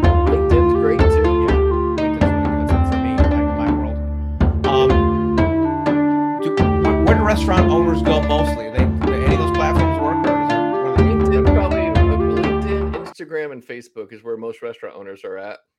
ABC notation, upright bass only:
X:1
M:9/8
L:1/8
Q:3/8=82
K:none
V:1 name="Upright bass" clef=bass
D,,2 D,,2 D,,2 D,,3 | D,,2 D,,2 D,,2 D,,3 | D,,2 D,,2 D,4 z | D,,2 D,,2 D,,4 z |
D,,2 D,,2 D,4 z | D,,2 D,,2 D,,4 z |]